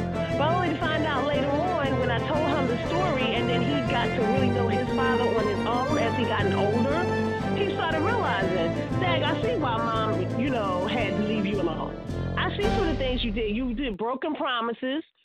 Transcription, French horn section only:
0, 0, Header, 1, 2, 480
1, 0, Start_track
1, 0, Tempo, 337838
1, 445, Time_signature, 12, 3, 24, 8
1, 13881, Tempo, 353357
1, 16281, Tempo, 365186
1, 19440, End_track
2, 0, Start_track
2, 0, Title_t, "French horn section"
2, 0, Program_c, 0, 60
2, 153, Note_on_c, 0, 64, 120
2, 624, Note_off_c, 0, 64, 0
2, 644, Note_on_c, 0, 67, 120
2, 896, Note_on_c, 0, 65, 108
2, 905, Note_off_c, 0, 67, 0
2, 1125, Note_on_c, 0, 64, 127
2, 1152, Note_off_c, 0, 65, 0
2, 1621, Note_on_c, 0, 62, 122
2, 1628, Note_off_c, 0, 64, 0
2, 1865, Note_on_c, 0, 60, 127
2, 1870, Note_off_c, 0, 62, 0
2, 2095, Note_on_c, 0, 62, 127
2, 2112, Note_off_c, 0, 60, 0
2, 2327, Note_on_c, 0, 64, 127
2, 2347, Note_off_c, 0, 62, 0
2, 2578, Note_on_c, 0, 60, 123
2, 2588, Note_off_c, 0, 64, 0
2, 3051, Note_off_c, 0, 60, 0
2, 3068, Note_on_c, 0, 60, 127
2, 3303, Note_on_c, 0, 65, 127
2, 3315, Note_off_c, 0, 60, 0
2, 3788, Note_off_c, 0, 65, 0
2, 3788, Note_on_c, 0, 64, 123
2, 4037, Note_off_c, 0, 64, 0
2, 4051, Note_on_c, 0, 62, 127
2, 4509, Note_on_c, 0, 60, 127
2, 4536, Note_off_c, 0, 62, 0
2, 4756, Note_on_c, 0, 65, 126
2, 4764, Note_off_c, 0, 60, 0
2, 5246, Note_off_c, 0, 65, 0
2, 5246, Note_on_c, 0, 64, 127
2, 5476, Note_on_c, 0, 65, 127
2, 5489, Note_off_c, 0, 64, 0
2, 5945, Note_on_c, 0, 67, 127
2, 5960, Note_off_c, 0, 65, 0
2, 6638, Note_off_c, 0, 67, 0
2, 6655, Note_on_c, 0, 67, 120
2, 6906, Note_off_c, 0, 67, 0
2, 6917, Note_on_c, 0, 70, 127
2, 7627, Note_off_c, 0, 70, 0
2, 7663, Note_on_c, 0, 72, 127
2, 7882, Note_on_c, 0, 70, 127
2, 7889, Note_off_c, 0, 72, 0
2, 8118, Note_off_c, 0, 70, 0
2, 8149, Note_on_c, 0, 72, 127
2, 8372, Note_off_c, 0, 72, 0
2, 8380, Note_on_c, 0, 74, 127
2, 8598, Note_on_c, 0, 69, 127
2, 8611, Note_off_c, 0, 74, 0
2, 8840, Note_off_c, 0, 69, 0
2, 8842, Note_on_c, 0, 70, 127
2, 9069, Note_on_c, 0, 67, 127
2, 9081, Note_off_c, 0, 70, 0
2, 9536, Note_on_c, 0, 69, 115
2, 9542, Note_off_c, 0, 67, 0
2, 9759, Note_off_c, 0, 69, 0
2, 9776, Note_on_c, 0, 69, 127
2, 10486, Note_off_c, 0, 69, 0
2, 10525, Note_on_c, 0, 67, 123
2, 11011, Note_off_c, 0, 67, 0
2, 11212, Note_on_c, 0, 67, 127
2, 11692, Note_off_c, 0, 67, 0
2, 11694, Note_on_c, 0, 65, 125
2, 11917, Note_on_c, 0, 64, 127
2, 11942, Note_off_c, 0, 65, 0
2, 12383, Note_on_c, 0, 62, 111
2, 12403, Note_off_c, 0, 64, 0
2, 12637, Note_on_c, 0, 60, 123
2, 12641, Note_off_c, 0, 62, 0
2, 13134, Note_off_c, 0, 60, 0
2, 13139, Note_on_c, 0, 62, 121
2, 13369, Note_on_c, 0, 64, 106
2, 13387, Note_off_c, 0, 62, 0
2, 13484, Note_off_c, 0, 64, 0
2, 13630, Note_on_c, 0, 60, 103
2, 13846, Note_on_c, 0, 62, 117
2, 13874, Note_off_c, 0, 60, 0
2, 14080, Note_on_c, 0, 64, 111
2, 14100, Note_off_c, 0, 62, 0
2, 14554, Note_on_c, 0, 60, 103
2, 14563, Note_off_c, 0, 64, 0
2, 14790, Note_on_c, 0, 62, 104
2, 14811, Note_off_c, 0, 60, 0
2, 16980, Note_off_c, 0, 62, 0
2, 17718, Note_on_c, 0, 67, 110
2, 17921, Note_off_c, 0, 67, 0
2, 19440, End_track
0, 0, End_of_file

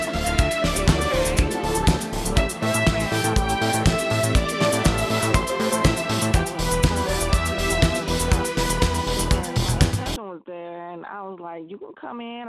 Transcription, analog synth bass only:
0, 0, Header, 1, 2, 480
1, 0, Start_track
1, 0, Key_signature, 0, "minor"
1, 0, Tempo, 495868
1, 378, Time_signature, 4, 2, 24, 8
1, 9836, End_track
2, 0, Start_track
2, 0, Title_t, "Analog synth bass"
2, 0, Program_c, 0, 38
2, 139, Note_on_c, 0, 26, 79
2, 229, Note_off_c, 0, 26, 0
2, 259, Note_on_c, 0, 26, 94
2, 349, Note_off_c, 0, 26, 0
2, 376, Note_on_c, 0, 38, 98
2, 467, Note_off_c, 0, 38, 0
2, 619, Note_on_c, 0, 26, 93
2, 709, Note_off_c, 0, 26, 0
2, 739, Note_on_c, 0, 26, 89
2, 829, Note_off_c, 0, 26, 0
2, 848, Note_on_c, 0, 38, 91
2, 1033, Note_off_c, 0, 38, 0
2, 1099, Note_on_c, 0, 26, 100
2, 1189, Note_off_c, 0, 26, 0
2, 1219, Note_on_c, 0, 26, 108
2, 1309, Note_off_c, 0, 26, 0
2, 1342, Note_on_c, 0, 38, 101
2, 1430, Note_off_c, 0, 38, 0
2, 1579, Note_on_c, 0, 26, 92
2, 1669, Note_off_c, 0, 26, 0
2, 1699, Note_on_c, 0, 26, 84
2, 1789, Note_off_c, 0, 26, 0
2, 1812, Note_on_c, 0, 38, 104
2, 1905, Note_off_c, 0, 38, 0
2, 2059, Note_on_c, 0, 26, 91
2, 2149, Note_off_c, 0, 26, 0
2, 2178, Note_on_c, 0, 26, 91
2, 2268, Note_off_c, 0, 26, 0
2, 2293, Note_on_c, 0, 33, 103
2, 2386, Note_off_c, 0, 33, 0
2, 2538, Note_on_c, 0, 45, 94
2, 2628, Note_off_c, 0, 45, 0
2, 2659, Note_on_c, 0, 45, 88
2, 2748, Note_off_c, 0, 45, 0
2, 2779, Note_on_c, 0, 33, 85
2, 2958, Note_off_c, 0, 33, 0
2, 3018, Note_on_c, 0, 45, 99
2, 3108, Note_off_c, 0, 45, 0
2, 3138, Note_on_c, 0, 45, 107
2, 3228, Note_off_c, 0, 45, 0
2, 3255, Note_on_c, 0, 33, 98
2, 3437, Note_off_c, 0, 33, 0
2, 3499, Note_on_c, 0, 45, 98
2, 3588, Note_off_c, 0, 45, 0
2, 3619, Note_on_c, 0, 45, 84
2, 3709, Note_off_c, 0, 45, 0
2, 3734, Note_on_c, 0, 33, 83
2, 3826, Note_off_c, 0, 33, 0
2, 3978, Note_on_c, 0, 45, 81
2, 4068, Note_off_c, 0, 45, 0
2, 4098, Note_on_c, 0, 45, 94
2, 4188, Note_off_c, 0, 45, 0
2, 4210, Note_on_c, 0, 33, 100
2, 4304, Note_off_c, 0, 33, 0
2, 4458, Note_on_c, 0, 45, 92
2, 4548, Note_off_c, 0, 45, 0
2, 4578, Note_on_c, 0, 45, 91
2, 4668, Note_off_c, 0, 45, 0
2, 4705, Note_on_c, 0, 33, 92
2, 4882, Note_off_c, 0, 33, 0
2, 4939, Note_on_c, 0, 45, 96
2, 5029, Note_off_c, 0, 45, 0
2, 5059, Note_on_c, 0, 45, 104
2, 5148, Note_off_c, 0, 45, 0
2, 5172, Note_on_c, 0, 33, 98
2, 5265, Note_off_c, 0, 33, 0
2, 5418, Note_on_c, 0, 45, 92
2, 5508, Note_off_c, 0, 45, 0
2, 5539, Note_on_c, 0, 45, 83
2, 5628, Note_off_c, 0, 45, 0
2, 5660, Note_on_c, 0, 33, 101
2, 5749, Note_off_c, 0, 33, 0
2, 5899, Note_on_c, 0, 45, 89
2, 5989, Note_off_c, 0, 45, 0
2, 6020, Note_on_c, 0, 45, 94
2, 6109, Note_off_c, 0, 45, 0
2, 6137, Note_on_c, 0, 40, 98
2, 6227, Note_off_c, 0, 40, 0
2, 6380, Note_on_c, 0, 28, 93
2, 6469, Note_off_c, 0, 28, 0
2, 6499, Note_on_c, 0, 28, 88
2, 6589, Note_off_c, 0, 28, 0
2, 6619, Note_on_c, 0, 40, 88
2, 6798, Note_off_c, 0, 40, 0
2, 6859, Note_on_c, 0, 28, 97
2, 6949, Note_off_c, 0, 28, 0
2, 6979, Note_on_c, 0, 28, 105
2, 7069, Note_off_c, 0, 28, 0
2, 7095, Note_on_c, 0, 40, 92
2, 7277, Note_off_c, 0, 40, 0
2, 7339, Note_on_c, 0, 28, 100
2, 7428, Note_off_c, 0, 28, 0
2, 7459, Note_on_c, 0, 28, 84
2, 7549, Note_off_c, 0, 28, 0
2, 7573, Note_on_c, 0, 40, 82
2, 7666, Note_off_c, 0, 40, 0
2, 7818, Note_on_c, 0, 28, 84
2, 7908, Note_off_c, 0, 28, 0
2, 7938, Note_on_c, 0, 28, 94
2, 8028, Note_off_c, 0, 28, 0
2, 8050, Note_on_c, 0, 40, 100
2, 8144, Note_off_c, 0, 40, 0
2, 8298, Note_on_c, 0, 28, 92
2, 8388, Note_off_c, 0, 28, 0
2, 8418, Note_on_c, 0, 28, 90
2, 8508, Note_off_c, 0, 28, 0
2, 8540, Note_on_c, 0, 40, 86
2, 8719, Note_off_c, 0, 40, 0
2, 8778, Note_on_c, 0, 28, 98
2, 8868, Note_off_c, 0, 28, 0
2, 8897, Note_on_c, 0, 28, 102
2, 8988, Note_off_c, 0, 28, 0
2, 9011, Note_on_c, 0, 40, 101
2, 9105, Note_off_c, 0, 40, 0
2, 9258, Note_on_c, 0, 28, 94
2, 9348, Note_off_c, 0, 28, 0
2, 9379, Note_on_c, 0, 28, 84
2, 9468, Note_off_c, 0, 28, 0
2, 9494, Note_on_c, 0, 40, 88
2, 9586, Note_off_c, 0, 40, 0
2, 9738, Note_on_c, 0, 28, 94
2, 9828, Note_off_c, 0, 28, 0
2, 9836, End_track
0, 0, End_of_file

